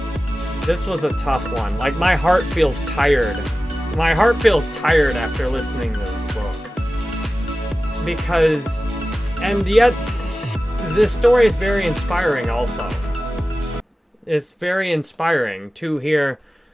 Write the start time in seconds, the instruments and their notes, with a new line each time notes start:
Already playing: sub bass A1, string section C#3 A3 E4, supersaw synth A3 C#4 E4 C#5 E5, synth pluck E6
0.04 cabasa
0.16 kick, cabasa
0.27 sub bass A1, supersaw synth A3 C#4 E4 C#5 E5, synth pluck E6, cabasa
0.39 open hi-hat, cabasa
0.51 cabasa
0.63 sub bass A1, supersaw synth A3 C#4 E4 C#5 E5, synth pluck E6, kick, clap, cabasa
0.75 cross-stick, cabasa
0.86 open hi-hat, cabasa
0.98 cross-stick, cabasa
1.10 sub bass A1, supersaw synth A3 C#4 E4 C#5 E5, synth pluck E6, kick, cabasa
1.22 cabasa
1.34 open hi-hat, cabasa
1.45 sub bass A1, supersaw synth A3 C#4 E4 C#5 E5, synth pluck E6, cross-stick, cabasa
1.57 kick, clap, cabasa
1.69 clap, cabasa
1.81 sub bass A1, supersaw synth A3 C#4 E4 C#5 E5, synth pluck E6, open hi-hat, cabasa
1.93 cabasa
2.05 kick, cabasa
2.16 sub bass A1, supersaw synth A3 C#4 E4 C#5 E5, synth pluck E6, cabasa
2.28 open hi-hat, cabasa
2.40 sub bass A1, supersaw synth A3 C#4 E4 C#5 A5, synth pluck A6, cabasa
2.52 kick, clap, cabasa
2.64 cross-stick, cabasa
2.75 open hi-hat, cabasa
2.87 sub bass A1, supersaw synth A3 C#4 E4 C#5 E5, synth pluck E6, cross-stick, cabasa
2.99 sub bass B1, string section D3 B3 F#4, supersaw synth B3 D4 F#4 D5 F#5, synth pluck F#6, kick, cabasa
3.11 cabasa
3.23 open hi-hat, cabasa
3.34 sub bass B1, supersaw synth B3 D4 F#4 D5 F#5, synth pluck F#6, cabasa
3.46 kick, clap, cabasa
3.58 cabasa
3.70 sub bass B1, supersaw synth B3 D4 F#4 D5 F#5, synth pluck F#6, open hi-hat, cabasa
3.82 cabasa
3.94 kick, cabasa
4.05 sub bass B1, supersaw synth B3 D4 F#4 D5 F#5, synth pluck F#6, cabasa
4.17 open hi-hat, cabasa
4.29 cabasa
4.41 sub bass B1, supersaw synth B3 D4 F#4 D5 F#5, synth pluck F#6, kick, clap, cabasa
4.53 cross-stick, cabasa
4.64 open hi-hat, cabasa
4.76 cross-stick, cabasa
4.88 sub bass B1, supersaw synth B3 D4 F#4 D5 F#5, synth pluck F#6, kick, cabasa
5.00 cabasa
5.12 open hi-hat, cabasa
5.23 sub bass B1, supersaw synth B3 D4 F#4 D5 F#5, synth pluck F#6, cabasa
5.35 kick, clap, cabasa
5.47 clap, cabasa
5.59 sub bass B1, supersaw synth B3 D4 F#4 D5 F#5, synth pluck F#6, open hi-hat, cabasa
5.71 cabasa
5.83 kick, cabasa
5.94 sub bass B1, supersaw synth B3 D4 F#4 D5 F#5, synth pluck F#6, cabasa
6.06 open hi-hat, cabasa
6.18 cabasa
6.30 sub bass B1, supersaw synth B3 D4 F#4 D5 F#5, synth pluck F#6, kick, clap, cabasa
6.42 cross-stick, cabasa
6.53 open hi-hat, cabasa
6.65 cross-stick, cabasa
6.77 sub bass A1, string section C#3 A3 E4, supersaw synth A3 C#4 E4 C#5 E5, synth pluck E6, kick, cabasa
6.89 cabasa
7.01 open hi-hat, cabasa
7.12 sub bass A1, supersaw synth A3 C#4 E4 C#5 E5, synth pluck E6, cabasa
7.24 kick, clap, cabasa
7.36 cabasa
7.48 sub bass A1, supersaw synth A3 C#4 E4 C#5 E5, synth pluck E6, open hi-hat, cabasa
7.60 cabasa
7.71 kick, cabasa
7.83 sub bass A1, supersaw synth A3 C#4 E4 C#5 E5, synth pluck E6, cabasa
7.95 open hi-hat, cabasa
8.07 cabasa
8.19 sub bass A1, supersaw synth A3 C#4 E4 C#5 E5, synth pluck E6, kick, clap, cabasa
8.31 cross-stick, cabasa
8.42 open hi-hat, cabasa
8.54 cross-stick, cabasa
8.66 sub bass A1, supersaw synth A3 C#4 E4 C#5 E5, synth pluck E6, kick, cabasa
8.78 cabasa
8.90 open hi-hat, cabasa
9.01 sub bass A1, supersaw synth A3 C#4 E4 C#5 E5, synth pluck E6, cabasa
9.13 kick, clap, cabasa
9.25 clap, cabasa
9.37 sub bass A1, supersaw synth A3 C#4 E4 C#5 E5, synth pluck E6, open hi-hat, cabasa
9.49 cabasa
9.60 kick, reverse cymbal, cabasa
9.72 sub bass A1, supersaw synth A3 C#4 E4 C#5 E5, synth pluck E6, cabasa
9.84 open hi-hat, cabasa
9.96 cabasa
10.08 sub bass A1, supersaw synth A3 C#4 C#5, synth pluck E6, kick, clap, high tom, cabasa
10.20 cross-stick, high tom, cabasa
10.31 open hi-hat, cabasa
10.43 cross-stick, mid tom, cabasa
10.55 sub bass E1, string section B2 G#3, supersaw synth G#3 B3 E4 B4 E5, synth pluck E6, kick, cabasa
10.67 cabasa
10.78 grand piano E3 G#3 B3 E4, open hi-hat, cabasa
10.90 sub bass E1, supersaw synth G#3 B3 E4 B4 E5, synth pluck E6, cabasa
11.02 kick, clap, cabasa
11.13 grand piano E3 G#3 B3 E4, cabasa
11.26 sub bass E1, supersaw synth G#3 B3 E4 B4 E5, synth pluck E6, open hi-hat, cabasa
11.38 cabasa
11.49 grand piano E3 G#3 B3 E4, kick, cabasa
11.61 sub bass E1, supersaw synth G#3 B3 E4 B4 E5, synth pluck E6, cabasa
11.73 open hi-hat, cabasa
11.84 grand piano E3 G#3 B3 E4, cabasa
11.97 sub bass E1, supersaw synth G#3 B3 E4 B4 E5, synth pluck E6, kick, clap, cabasa
12.08 cross-stick, cabasa
12.20 grand piano E3 G#3 B3 E4, open hi-hat, cabasa
12.32 cross-stick, cabasa
12.44 sub bass E1, supersaw synth G#3 B3 E4 B4 E5, synth pluck E6, kick, cabasa
12.56 cabasa
12.67 grand piano E3 G#3 B3 E4, open hi-hat, cabasa
12.79 sub bass E1, supersaw synth G#3 B3 E4 B4 E5, synth pluck E6, cabasa
12.91 kick, clap, cabasa
13.02 grand piano E3 G#3 B3 E4, clap, cabasa
13.15 sub bass E1, supersaw synth G#3 B3 E4 B4 E5, synth pluck E6, open hi-hat, cabasa
13.27 cabasa
13.38 grand piano E3 G#3 B3 E4, kick, cabasa
13.50 sub bass E1, supersaw synth G#3 B3 E4 B4 E5, synth pluck E6, cabasa
13.62 open hi-hat, cabasa
13.73 grand piano E3 G#3 B3 E4, cabasa